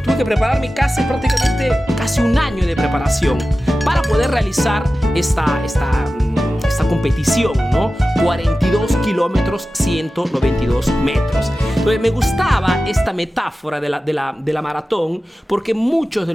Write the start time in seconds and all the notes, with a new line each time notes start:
Already playing: C#5
0.00 F#1
0.07 A3 C#4 E4 A4 E5, snare, closed hi-hat
0.36 G1 F#5, kick, closed hi-hat
0.52 A3 C#4 E4 A4 E5, kick, closed hi-hat
0.68 closed hi-hat
0.80 A1 F#5, kick, closed hi-hat
0.97 E1 A3 C#4 E4 A4 G5, snare, closed hi-hat
1.24 G#1 A5, kick, snare, closed hi-hat
1.35 snare
1.41 A1 A3 C#4 E4 F#4 F#5, kick
1.45 closed hi-hat
1.70 E5, kick, closed hi-hat
1.78 F#1
1.87 G1 A3 C#4 E4 A4 B4, snare, closed hi-hat
2.16 A1 C#5, kick, closed hi-hat
2.33 A3 C#4 E4 A4, kick, closed hi-hat
2.61 E1, kick, closed hi-hat
2.77 B1 A3 C#4 E4 A4 F#5, snare, closed hi-hat
2.97 F#5
3.06 C#2 E5, kick, snare, closed hi-hat
3.23 D2 A3 D4 F#4 A4, kick, closed hi-hat
3.51 kick, closed hi-hat
3.60 B1
3.67 C#2 A3 D4 F#4 A4 D5, snare, closed hi-hat
3.95 C#5, kick, closed hi-hat
4.04 D2, snare
4.12 A3 D4 F#4 A4 D5, kick, closed hi-hat
4.27 closed hi-hat
4.41 A1, kick, closed hi-hat
4.57 D2 A3 D4 F#4 A4 B4, snare, closed hi-hat
4.85 C#2, kick, closed hi-hat
4.93 snare
5.02 D2 A3 D4 F#4 A4, kick, closed hi-hat
5.30 kick, closed hi-hat
5.40 B1
5.47 A3 D4 F#4 A4 C#5, snare, closed hi-hat
5.75 C#2 B4, kick, closed hi-hat
5.84 snare
5.92 A3 D4 F#4 A4, kick, closed hi-hat
6.06 closed hi-hat
6.20 D2, kick, closed hi-hat
6.36 A1 A3 D4 F#4 A4 D5, snare, closed hi-hat
6.64 G#1 C#5, kick, open hi-hat
6.82 A1 A3 C#4 E4 A4, kick, closed hi-hat
7.10 kick, closed hi-hat
7.18 F#1
7.27 A3 C#4 E4 A4 E5, snare, closed hi-hat
7.54 G1, kick, closed hi-hat
7.59 F#5
7.72 A3 C#4 E4 A4 E5, kick, closed hi-hat
7.99 A1 F#5, kick, closed hi-hat
8.09 closed hi-hat
8.16 E1 A3 C#4 E4 A4 E5, snare, closed hi-hat
8.44 G#1 D5, kick, closed hi-hat
8.61 A1 A3 C#4 E4 A4 C#5, kick, snare, crash
8.81 A#4
8.89 A1 A3 C#4 E4 A4, kick, snare
8.94 B4
9.35 A1 A3 C#4 E4 A4 C#5, kick, snare
9.80 A1 A3 C#4 E4 A4, kick, snare, crash
10.25 snare
10.34 snare
10.41 A1 A3 C#4 E4 A4, kick, crash
10.69 B1 E4 A4 C#5, kick, closed hi-hat
10.85 A3 C#4 E4 A4, snare, closed hi-hat
11.15 A1 D5, kick, closed hi-hat
11.31 C#2 A3 C#4 E4 G4 A4 B4 E5, kick, closed hi-hat
11.46 closed hi-hat
11.58 B1 E4 A4 C#5, kick, closed hi-hat
11.62 A3 C#4 E4 A4
11.76 A3 C#4 E4 A4, snare, closed hi-hat
12.04 A1, closed hi-hat
12.22 E1 G3 B3 E4 G4 G5, kick, closed hi-hat
12.51 F#1, kick, closed hi-hat
12.68 G3 B3 E4 G4 B4 F#5, snare, closed hi-hat
12.96 E1 E5, kick, closed hi-hat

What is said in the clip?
Tuve que prepararme casi prácticamente casi un año de preparación para poder realizar esta, esta, mm, esta competición, ¿no? 42 kilómetros, 192 metros. Entonces me gustaba esta metáfora de la, de, la, de la maratón porque muchos de